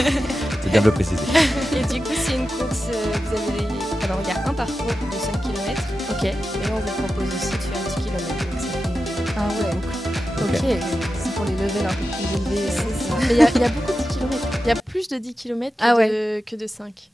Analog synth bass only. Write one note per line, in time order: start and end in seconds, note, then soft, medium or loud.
0.19 0.28 D2 medium
0.41 0.50 D2 medium
0.63 0.72 D2 medium
0.85 0.94 D2 medium
1.07 1.16 D2 medium
1.29 1.38 D2 medium
1.51 1.60 A1 medium
1.73 1.81 D2 medium
1.94 2.03 A1 medium
2.16 2.25 A1 medium
2.38 2.47 A1 medium
2.60 2.69 A1 medium
2.82 2.91 A1 medium
3.04 3.13 A1 medium
3.26 3.35 E2 medium
3.48 3.57 A1 medium
3.70 3.79 A1 medium
3.92 4.00 A1 medium
4.14 4.22 A1 medium
4.35 4.44 A1 medium
4.57 4.66 A1 medium
4.79 4.88 A1 medium
5.01 5.10 A1 medium
5.23 5.32 G1 medium
5.45 5.54 G1 medium
5.67 5.76 G1 medium
5.89 5.98 G1 medium
6.11 6.19 G1 medium
6.32 6.41 G1 medium
6.54 6.63 G1 medium
6.76 6.85 D2 medium
6.98 7.07 G1 medium
7.20 7.29 G1 medium
7.42 7.51 G1 medium
7.64 7.73 G1 medium
7.86 7.95 G1 medium
8.08 8.17 G1 medium
8.30 8.39 G1 medium
8.52 8.60 D2 medium
8.73 8.82 G1 medium
8.95 9.04 E2 medium
9.17 9.26 E2 medium
9.39 9.48 E2 medium
9.61 9.70 E2 medium
9.83 9.92 E2 medium
10.05 10.14 E2 medium
10.27 10.36 B1 medium
10.49 10.57 E2 medium
10.71 10.79 E2 medium
10.92 11.01 E2 medium
11.14 11.23 E2 medium
11.36 11.45 E2 medium
11.58 11.67 E2 medium
11.80 11.89 E2 medium
12.02 12.11 E1 medium
12.24 12.33 D2 medium
12.46 12.55 D2 medium
12.68 12.76 D2 medium
12.89 12.98 D2 medium
13.11 13.20 D2 medium
13.33 13.42 D2 medium
13.55 13.64 D2 medium
13.77 13.86 A1 medium
13.99 14.08 D2 medium
14.21 14.30 D2 medium
14.43 14.52 D2 medium
14.65 14.73 D2 medium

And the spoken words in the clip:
C'est bien de le préciser. et du coup, c'est une course. vous avez des. Alors, il y a un parcours de 5 km, Ok. mais on vous propose aussi de faire 10 km. Donc, ça fait euh, Ah deux ouais. boucles. Ok. Ok. Donc, euh, C'est pour les levels un peu plus élevés. c'est euh. ça. Mais il y, a- il y a beaucoup de 10 km. Il y a plus de 10 km que, Ah de, que de 5.